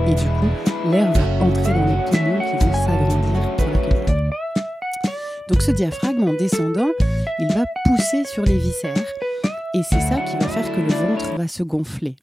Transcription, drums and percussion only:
0.17 closed hi-hat, shaker
0.66 snare, closed hi-hat, shaker
1.14 kick, crash, shaker
1.64 closed hi-hat, shaker
2.12 snare, closed hi-hat, shaker
2.60 kick, closed hi-hat, shaker
3.10 closed hi-hat, shaker
3.35 shaker
3.59 kick, shaker
3.75 kick
3.91 kick
3.95 shaker
4.07 kick, closed hi-hat
4.55 snare, closed hi-hat
5.04 snare, closed hi-hat
5.53 kick, closed hi-hat
6.02 snare, closed hi-hat
6.52 snare, closed hi-hat
7.00 kick, closed hi-hat
7.49 snare, closed hi-hat
7.98 snare, closed hi-hat
8.46 kick, closed hi-hat
8.95 snare, closed hi-hat
9.44 snare, closed hi-hat
9.92 kick, closed hi-hat
10.40 snare, closed hi-hat
10.89 snare, closed hi-hat

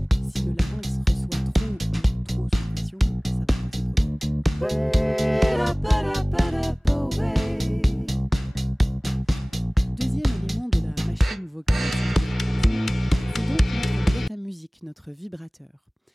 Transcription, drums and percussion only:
0.11 kick, closed hi-hat
0.36 closed hi-hat
0.59 kick, snare, closed hi-hat
0.83 closed hi-hat
1.07 kick, closed hi-hat
1.32 snare, closed hi-hat
1.55 kick, snare, closed hi-hat
1.80 closed hi-hat
1.93 snare
2.04 kick, closed hi-hat
2.29 closed hi-hat
2.53 kick, snare, closed hi-hat
2.77 closed hi-hat
3.01 kick, closed hi-hat
3.25 closed hi-hat
3.49 kick, snare, closed hi-hat
3.73 closed hi-hat
3.97 kick, closed hi-hat
4.21 closed hi-hat
4.46 kick, snare, closed hi-hat
4.69 closed hi-hat
4.94 kick, closed hi-hat
5.18 closed hi-hat
5.42 kick, snare, closed hi-hat
5.66 closed hi-hat
5.90 kick, closed hi-hat
6.14 closed hi-hat
6.39 kick, snare, closed hi-hat
6.63 closed hi-hat
6.87 kick, closed hi-hat
7.11 closed hi-hat
7.36 kick, snare, closed hi-hat
7.60 closed hi-hat
7.84 kick, closed hi-hat
8.09 closed hi-hat
8.32 kick, snare, closed hi-hat
8.57 closed hi-hat
8.80 kick, closed hi-hat
9.05 snare, closed hi-hat
9.29 kick, snare, closed hi-hat
9.53 closed hi-hat
9.77 kick, closed hi-hat
10.01 closed hi-hat
10.25 kick, snare, closed hi-hat
10.49 closed hi-hat
10.73 kick, closed hi-hat
10.97 snare, closed hi-hat
11.21 kick, crash
11.68 kick, crash
11.92 ride
12.16 kick, snare, ride
12.40 ride
12.63 kick, ride
12.88 ride
13.11 kick, snare, ride
13.35 ride
13.59 kick, ride
13.83 ride
14.07 kick, snare, ride

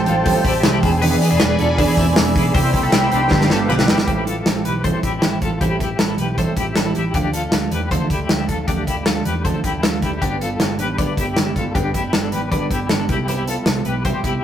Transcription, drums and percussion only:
0.06 hi-hat pedal, open hi-hat
0.26 kick, hi-hat pedal, open hi-hat
0.45 kick, hi-hat pedal, open hi-hat
0.63 snare, clap, hi-hat pedal, open hi-hat
0.83 kick, hi-hat pedal, open hi-hat
1.02 hi-hat pedal, open hi-hat
1.21 hi-hat pedal, open hi-hat
1.40 snare, clap, hi-hat pedal, open hi-hat
1.59 hi-hat pedal, open hi-hat
1.78 kick, hi-hat pedal, open hi-hat
1.97 kick, hi-hat pedal, open hi-hat
2.16 snare, clap, hi-hat pedal, open hi-hat
2.35 kick, hi-hat pedal, open hi-hat
2.55 kick, hi-hat pedal, open hi-hat
2.73 kick, hi-hat pedal, open hi-hat
2.92 snare, clap, hi-hat pedal, open hi-hat
3.12 hi-hat pedal, open hi-hat
3.31 kick, snare
3.41 snare
3.50 snare
3.71 clap
3.79 snare
3.88 snare
3.98 snare
4.08 kick, closed hi-hat
4.27 closed hi-hat
4.46 snare, closed hi-hat
4.65 closed hi-hat
4.84 kick, closed hi-hat
5.03 kick, closed hi-hat
5.22 snare, closed hi-hat
5.42 kick, closed hi-hat
5.61 kick, closed hi-hat
5.80 kick, closed hi-hat
5.99 snare, closed hi-hat
6.18 closed hi-hat
6.38 kick, closed hi-hat
6.57 kick, closed hi-hat
6.76 snare, closed hi-hat
6.95 closed hi-hat
7.14 kick, closed hi-hat
7.33 closed hi-hat
7.52 snare, closed hi-hat
7.72 closed hi-hat
7.91 kick, closed hi-hat
8.10 kick, closed hi-hat
8.29 snare, closed hi-hat
8.49 kick, closed hi-hat
8.68 kick, closed hi-hat
8.87 kick, closed hi-hat
9.06 snare, closed hi-hat
9.25 closed hi-hat
9.45 kick, closed hi-hat
9.64 kick, closed hi-hat
9.83 snare, closed hi-hat
10.02 kick, closed hi-hat
10.22 kick, closed hi-hat
10.41 closed hi-hat
10.60 snare, closed hi-hat
10.79 closed hi-hat
10.98 kick, closed hi-hat
11.17 kick, closed hi-hat
11.37 snare, closed hi-hat
11.56 kick, closed hi-hat
11.75 kick, closed hi-hat
11.94 kick, closed hi-hat
12.13 snare, closed hi-hat
12.32 closed hi-hat
12.52 kick, closed hi-hat
12.71 kick, closed hi-hat
12.89 snare, closed hi-hat
13.09 kick, closed hi-hat
13.28 closed hi-hat
13.47 closed hi-hat
13.66 snare, closed hi-hat
13.85 closed hi-hat
14.05 kick, closed hi-hat
14.24 kick, closed hi-hat

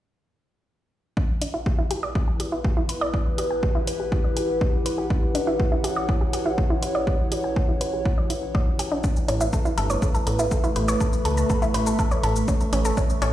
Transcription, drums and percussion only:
1.17 kick
1.42 closed hi-hat
1.66 kick
1.91 closed hi-hat
2.15 kick
2.40 closed hi-hat
2.64 kick
2.89 closed hi-hat
3.14 kick
3.38 closed hi-hat
3.63 kick
3.87 closed hi-hat
4.12 kick
4.37 closed hi-hat
4.61 kick
4.86 closed hi-hat
5.10 kick
5.35 closed hi-hat
5.60 kick
5.84 closed hi-hat
6.09 kick
6.33 closed hi-hat
6.58 kick
6.83 closed hi-hat
7.07 kick
7.32 closed hi-hat
7.56 kick
7.81 closed hi-hat
8.06 kick
8.30 closed hi-hat
8.55 kick
8.79 closed hi-hat
9.04 kick, shaker
9.16 shaker
9.28 closed hi-hat
9.41 shaker
9.53 kick, shaker
9.65 shaker
9.78 closed hi-hat
9.90 shaker
10.02 kick, shaker
10.15 shaker
10.27 closed hi-hat
10.39 shaker
10.51 kick, shaker
10.64 shaker
10.76 closed hi-hat
10.88 shaker
11.01 kick, shaker
11.13 shaker
11.25 closed hi-hat
11.38 shaker
11.50 kick, shaker
11.62 shaker
11.74 closed hi-hat
11.87 shaker
11.99 kick, shaker
12.11 shaker
12.23 closed hi-hat
12.36 shaker
12.48 kick, shaker
12.61 shaker
12.73 closed hi-hat
12.85 shaker
12.97 kick, shaker
13.10 shaker
13.22 closed hi-hat

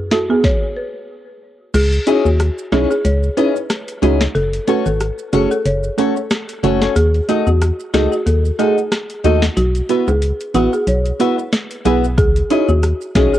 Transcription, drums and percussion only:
0.11 snare
0.44 kick, snare
1.74 closed hi-hat, crash, maracas
1.92 closed hi-hat, maracas
2.07 closed hi-hat, maracas
2.26 maracas
2.40 cross-stick, closed hi-hat, maracas
2.58 maracas
2.72 snare, closed hi-hat, maracas
2.91 maracas
3.05 closed hi-hat, maracas
3.23 maracas
3.37 closed hi-hat, maracas
3.56 maracas
3.70 cross-stick, snare, closed hi-hat, maracas
3.88 closed hi-hat, maracas
4.03 closed hi-hat
4.21 snare, maracas
4.35 closed hi-hat, maracas
4.53 closed hi-hat, maracas
4.68 closed hi-hat, maracas
4.86 maracas
5.00 cross-stick, closed hi-hat, maracas
5.19 maracas
5.33 closed hi-hat, maracas
5.51 maracas
5.66 closed hi-hat, maracas
5.84 maracas
5.98 closed hi-hat, maracas
6.17 maracas
6.31 cross-stick, snare, closed hi-hat, maracas
6.49 closed hi-hat, maracas
6.64 closed hi-hat
6.82 snare, maracas
6.96 closed hi-hat, maracas
7.14 closed hi-hat, maracas
7.29 closed hi-hat, maracas
7.47 maracas
7.62 cross-stick, closed hi-hat, maracas
7.80 maracas
7.94 snare, closed hi-hat, maracas
8.12 maracas
8.27 closed hi-hat, maracas
8.45 maracas
8.59 closed hi-hat, maracas
8.78 maracas
8.92 cross-stick, snare, closed hi-hat, maracas
9.10 closed hi-hat, maracas
9.25 closed hi-hat
9.42 snare, maracas
9.57 closed hi-hat, maracas
9.75 closed hi-hat, maracas
9.89 closed hi-hat, maracas
10.08 high timbale, maracas
10.22 closed hi-hat, maracas
10.41 closed hi-hat, maracas
10.55 closed hi-hat, maracas
10.73 maracas
10.87 closed hi-hat, maracas
11.06 closed hi-hat, maracas
11.20 closed hi-hat, maracas
11.39 maracas
11.53 snare, closed hi-hat, maracas
11.71 closed hi-hat, maracas
11.85 closed hi-hat
12.04 maracas
12.18 kick, closed hi-hat, maracas
12.36 closed hi-hat, maracas
12.50 closed hi-hat, maracas
12.69 maracas
12.83 cross-stick, closed hi-hat, maracas
13.01 maracas
13.15 kick, snare, closed hi-hat, maracas
13.34 maracas

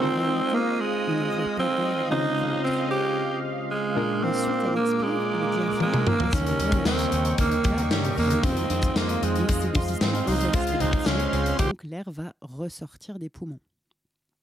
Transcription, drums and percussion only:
5.80 high tom
5.94 mid tom
6.07 mid tom
6.20 floor tom
6.33 kick, closed hi-hat
6.46 closed hi-hat
6.60 closed hi-hat
6.72 kick, closed hi-hat
6.85 snare, tambourine
6.99 closed hi-hat
7.12 closed hi-hat
7.25 closed hi-hat
7.38 kick, closed hi-hat
7.51 closed hi-hat
7.64 kick, closed hi-hat
7.78 closed hi-hat
7.91 snare, tambourine
8.05 closed hi-hat
8.18 open hi-hat
8.30 closed hi-hat
8.43 kick, closed hi-hat
8.57 closed hi-hat
8.70 closed hi-hat
8.83 kick, closed hi-hat
8.96 snare, tambourine
9.09 closed hi-hat
9.23 closed hi-hat
9.36 closed hi-hat
9.49 kick, closed hi-hat
9.62 closed hi-hat
9.75 kick, closed hi-hat
9.88 closed hi-hat
10.01 snare, tambourine
10.15 closed hi-hat
10.27 open hi-hat
10.41 closed hi-hat
10.53 kick, closed hi-hat
10.67 closed hi-hat
10.80 closed hi-hat
10.93 kick, closed hi-hat
11.06 snare, tambourine
11.20 closed hi-hat
11.33 closed hi-hat
11.46 closed hi-hat
11.59 kick, closed hi-hat

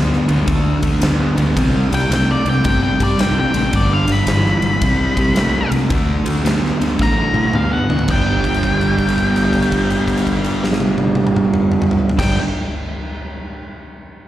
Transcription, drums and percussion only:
0.13 snare
0.29 ride
0.48 kick, ride
0.83 kick, ride
1.02 snare, ride
1.38 ride
1.57 kick, ride
1.93 ride
2.12 snare, ride
2.46 ride
2.64 kick, ride
3.00 kick, ride
3.19 snare, ride
3.54 ride
3.73 kick, ride
4.08 ride
4.27 snare, ride
4.46 snare
4.62 ride
4.81 kick, ride
5.17 kick, ride
5.36 snare, ride
5.72 ride
5.90 kick, ride
6.26 ride
6.46 snare, ride
6.65 snare
6.82 ride
6.99 kick, snare
7.34 high tom
7.44 high tom
7.53 mid tom
7.90 floor tom
7.99 floor tom
8.08 kick, crash
8.44 kick, crash
8.54 crash
8.63 kick, crash
8.81 crash
8.98 kick, crash
9.08 crash
9.18 kick, crash
9.36 crash
9.53 kick, crash
9.62 crash
9.72 kick, crash
9.90 crash
10.08 kick, crash
10.17 crash
10.27 kick, crash
10.44 crash
10.64 snare
10.72 snare
10.80 high tom
10.98 high tom
11.15 high tom
11.27 mid tom
11.36 mid tom
11.54 mid tom
11.72 mid tom
11.82 mid tom
11.91 floor tom
12.09 floor tom
12.19 kick, snare, crash

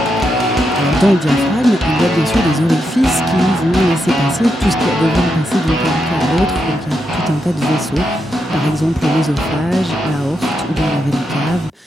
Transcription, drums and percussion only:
0.06 ride
0.22 kick, ride
0.40 ride
0.57 kick, snare, ride
0.76 ride
0.93 kick, snare, crash
1.28 snare, crash
1.63 snare, crash
1.81 kick
1.99 snare, crash
2.33 kick, snare, crash
2.69 snare, crash
3.04 kick, snare, crash
3.38 snare, crash
3.74 kick, snare, crash
4.08 snare, crash
4.44 snare, crash
4.62 kick
4.80 snare, crash
5.15 kick, snare, crash
5.51 snare, crash
5.68 kick
5.85 snare, crash
6.20 snare, crash
6.38 kick
6.56 kick, open hi-hat
6.90 snare, open hi-hat
7.26 open hi-hat
7.61 snare, open hi-hat
7.96 kick, open hi-hat
8.32 snare, open hi-hat
8.67 open hi-hat
9.01 snare, open hi-hat
9.36 kick, open hi-hat
9.71 snare, open hi-hat
10.06 open hi-hat
10.41 snare, open hi-hat
10.76 kick, open hi-hat
11.12 snare, open hi-hat
11.47 open hi-hat

